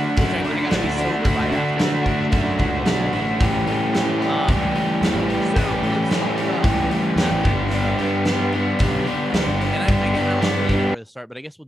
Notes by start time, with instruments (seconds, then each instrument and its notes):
Already playing: overdriven electric guitar D3 A3 D4 F#4
0.16 picked electric bass F#2, overdriven electric guitar D3 A3 D4 F#4, kick, open hi-hat
0.44 overdriven electric guitar A3 D4 F#4, open hi-hat
0.68 picked electric bass A1, overdriven electric guitar D3 A3 D4 F#4, snare, open hi-hat
0.84 picked electric bass D2
0.96 overdriven electric guitar A3 D4 F#4, open hi-hat
1.23 picked electric bass D2, overdriven electric guitar D3 A3 D4 F#4, kick, open hi-hat
1.49 picked electric bass D3, overdriven electric guitar A3 D4 F#4, open hi-hat
1.76 overdriven electric guitar D3 A3 D4 F#4, snare, open hi-hat
2.03 overdriven electric guitar A3 D4 F#4, kick, open hi-hat
2.30 picked electric bass F#2, overdriven electric guitar D3 A3 D4 F#4, kick, open hi-hat
2.58 picked electric bass C#2, overdriven electric guitar A3 D4 F#4, kick, open hi-hat
2.85 picked electric bass B1, overdriven electric guitar D3 A3 D4 F#4, snare, open hi-hat
3.11 picked electric bass A1, overdriven electric guitar D4 F#4, open hi-hat
3.16 overdriven electric guitar A3
3.40 picked electric bass A1, overdriven electric guitar A2 E3 G3 C#4 G4, kick, open hi-hat
3.66 picked electric bass A2, overdriven electric guitar G3 C#4 G4, open hi-hat
3.93 overdriven electric guitar E3 G3 C#4 G4, snare, open hi-hat
4.19 overdriven electric guitar G3 C#4 G4, open hi-hat
4.46 picked electric bass C#2, overdriven electric guitar A2 E3 G3 C#4 G4, kick, open hi-hat
4.74 overdriven electric guitar G3 C#4 G4, open hi-hat
5.01 picked electric bass E2, overdriven electric guitar A2 E3 G3 C#4 G4, snare, open hi-hat
5.14 picked electric bass A1
5.28 overdriven electric guitar G3 C#4 G4, open hi-hat
5.56 picked electric bass A1, overdriven electric guitar A2 E3 G3 C#4 G4, kick, open hi-hat
5.82 picked electric bass A2, overdriven electric guitar G3 C#4 G4, open hi-hat
6.10 overdriven electric guitar E3 G3 C#4 G4, snare, open hi-hat
6.36 overdriven electric guitar G3 C#4 G4, open hi-hat
6.63 picked electric bass C#2, overdriven electric guitar A2 E3 G3 C#4 G4, kick, open hi-hat
6.90 overdriven electric guitar G3 C#4 G4, open hi-hat
7.16 picked electric bass E2, overdriven electric guitar A2 E3 G3 C#4 G4, snare, open hi-hat
7.31 picked electric bass A1
7.43 picked electric bass G1, overdriven electric guitar G2 D3 G3 B3 D4 G4, kick, open hi-hat
7.70 overdriven electric guitar G2 D3 G3 B3 D4 G4, open hi-hat
7.98 picked electric bass G2, overdriven electric guitar G3 B3 D4 G4, open hi-hat
8.24 overdriven electric guitar G3 B3 D4 G4, snare, open hi-hat
8.53 overdriven electric guitar G3 B3 D4 G4, open hi-hat
8.79 picked electric bass B1, overdriven electric guitar G2 D3 G3 B3 D4 G4, kick, open hi-hat
9.05 overdriven electric guitar G3 B3 D4 G4, open hi-hat
9.32 picked electric bass D2, overdriven electric guitar G2 D3 G3 B3 D4 G4, snare, open hi-hat
9.47 picked electric bass G1
9.60 overdriven electric guitar G3 B3 D4 G4, open hi-hat
9.86 picked electric bass G1, overdriven electric guitar G2 D3 G3 B3 D4 G4, kick, open hi-hat
10.14 picked electric bass G2, overdriven electric guitar G3 B3 D4 G4, open hi-hat
10.39 overdriven electric guitar G3 B3 D4 G4, snare, open hi-hat
10.66 overdriven electric guitar G3 B3 D4 G4, kick, open hi-hat